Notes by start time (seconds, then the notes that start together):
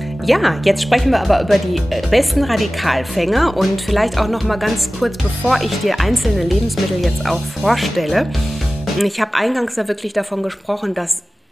Already playing: D2
0.19 D2
0.46 D2
0.72 D2
0.98 E2, kick, closed hi-hat
1.25 E2, kick, closed hi-hat
1.51 E2, snare, closed hi-hat
1.77 E2, kick, closed hi-hat
1.91 snare
2.04 E2, kick, closed hi-hat
2.30 E2, kick, closed hi-hat
2.57 E2, snare, closed hi-hat
2.83 E2, closed hi-hat
3.09 B1, closed hi-hat
3.36 B1, kick, closed hi-hat
3.61 B1, snare, closed hi-hat
3.88 B1, kick, closed hi-hat
4.14 B1, kick, closed hi-hat
4.41 B1, kick, closed hi-hat
4.67 B1, snare, closed hi-hat
4.93 B1, closed hi-hat
5.20 G1, kick, crash
5.46 G1, hi-hat pedal, open hi-hat
5.72 snare, hi-hat pedal, open hi-hat
5.98 G1, kick, hi-hat pedal, open hi-hat
6.12 snare
6.25 G1, kick, hi-hat pedal, open hi-hat
6.51 G1, kick, hi-hat pedal, open hi-hat
6.77 G1, snare, hi-hat pedal, open hi-hat
7.04 D2, kick, hi-hat pedal, open hi-hat
7.30 hi-hat pedal, open hi-hat
7.56 D2, hi-hat pedal, open hi-hat
7.82 snare, hi-hat pedal, open hi-hat
8.09 D2, hi-hat pedal, open hi-hat
8.35 D2, kick, hi-hat pedal, open hi-hat
8.61 D2, kick, hi-hat pedal, open hi-hat
8.87 D2, snare, hi-hat pedal, open hi-hat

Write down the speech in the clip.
ja, jetzt sprechen wir aber über die äh, besten Radikalfänger und vielleicht auch noch mal ganz kurz, bevor ich dir einzelne Lebensmittel jetzt auch vorstelle. Ich habe eingangs ja wirklich davon gesprochen, dass